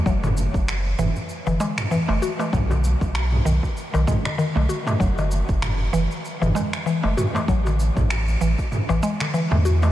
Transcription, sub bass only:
X:1
M:4/4
L:1/16
Q:"Swing 16ths" 1/4=97
K:F#dor
V:1 name="Sub bass" clef=bass
F,,,3 F,,,3 F,,, z2 F,,, z3 F,,, z2 | B,,,3 B,,,3 B,,, z2 B,,, z3 B,,, z2 | F,,,3 F,,,3 F,,, z2 F,,, z3 F,,, z2 | A,,,3 A,,,3 A,,, z2 A,,, z3 E,,3 |]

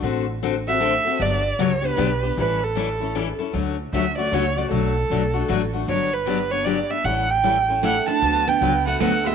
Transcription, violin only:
X:1
M:3/4
L:1/8
Q:"Swing" 1/4=154
K:D
V:1 name="Violin"
z3 e3 | d2 c B2 z | B A4 z | z2 e d c d |
A4- A z | c B2 c d e | f g2 z f a- | a g2 f f e |]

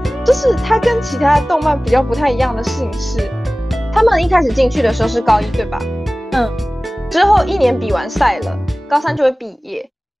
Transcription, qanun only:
X:1
M:7/8
L:1/8
Q:1/4=114
K:Em
V:1 name="Qanun"
D E2 F E D E | G2 F2 E F G | D E2 F E D E | E F G G2 F E- |
E D E F B A2 |]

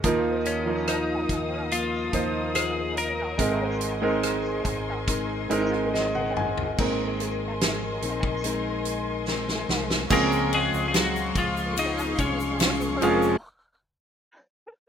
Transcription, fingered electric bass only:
X:1
M:4/4
L:1/16
Q:1/4=72
K:Db
V:1 name="Fingered electric bass" clef=bass
E,,6 E,,4 E,,6 | A,,,6 A,,,4 A,,,6 | A,,,6 B,,,8 C,,2 | D,,3 D,,3 D,,4 C,,4 F,,,2 |]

